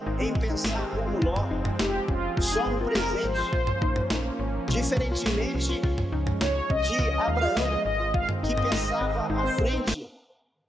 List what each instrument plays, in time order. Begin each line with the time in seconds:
Already playing: analog synth pad D#3 G#3 C4
0.06 fm bass G#1, synth arpeggio sound D#4
0.21 synth arpeggio sound C4
0.35 fm bass A#1, kick
0.50 synth arpeggio sound D#4
0.64 fm bass G#1, snare
0.79 synth arpeggio sound G4
0.93 fm bass G1
1.07 synth arpeggio sound F4
1.22 fm bass F1, analog synth pad F3, synth arpeggio sound F4, kick
1.36 mid tom
1.51 fm bass F1, synth arpeggio sound D#4
1.65 mid tom
1.79 fm bass F1, synth arpeggio sound D#4, analog polysynth G4, snare
2.08 fm bass F1, synth arpeggio sound C#4, analog polysynth F4, kick
2.37 fm bass F1, synth arpeggio sound F4, analog polysynth G#4, kick
2.52 synth arpeggio sound D#4
2.66 fm bass G1
2.81 synth arpeggio sound F4, analog polysynth A#4
2.95 fm bass F1, snare
3.10 synth arpeggio sound G#4
3.24 fm bass G#1, analog polysynth C5
3.38 synth arpeggio sound F4
3.53 fm bass A#1, analog synth pad A#3 C#4, synth arpeggio sound F4, kick
3.67 mid tom
3.82 fm bass A#1, synth arpeggio sound D#4, kick
3.96 mid tom
4.10 fm bass A#1, synth arpeggio sound D#4, snare
4.39 fm bass G#1, synth arpeggio sound C#4
4.68 fm bass A#1, synth arpeggio sound F4, mid tom
4.83 synth arpeggio sound C#4
4.97 fm bass C2, kick
5.11 synth arpeggio sound F4
5.26 fm bass A#1, snare
5.40 synth arpeggio sound G4
5.55 fm bass C2
5.69 synth arpeggio sound F4
5.83 fm bass C#2, analog synth pad G#3, synth arpeggio sound F4, kick
5.98 mid tom
6.12 fm bass C#2, synth arpeggio sound D#4
6.27 mid tom
6.41 fm bass C#2, synth arpeggio sound D#4, analog polysynth C#5, snare
6.70 fm bass C2, synth arpeggio sound C#4, analog polysynth D#5, kick
6.99 fm bass C#2, synth arpeggio sound F4, kick
7.13 synth arpeggio sound C#4
7.28 fm bass D#2, analog polysynth F5
7.42 synth arpeggio sound F4
7.57 fm bass C#2, analog polysynth D#5, snare
7.71 synth arpeggio sound G#4
7.85 fm bass G#1, analog synth pad D#3 C4, analog polysynth D#5
8.00 synth arpeggio sound F4
8.14 synth arpeggio sound F4, analog polysynth F5, kick
8.29 mid tom
8.43 fm bass G#1, synth arpeggio sound D#4, analog polysynth D#5
8.57 mid tom
8.72 fm bass G#1, synth arpeggio sound D#4, snare
9.01 fm bass G#1, synth arpeggio sound C4
9.30 fm bass G#1, synth arpeggio sound D#4, analog polysynth C5
9.44 synth arpeggio sound C4
9.58 fm bass A#1, kick
9.73 synth arpeggio sound D#4
9.87 fm bass G#1, snare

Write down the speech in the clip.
em pensar como Ló, só no presente, diferentemente de Abraão, que pensava à frente.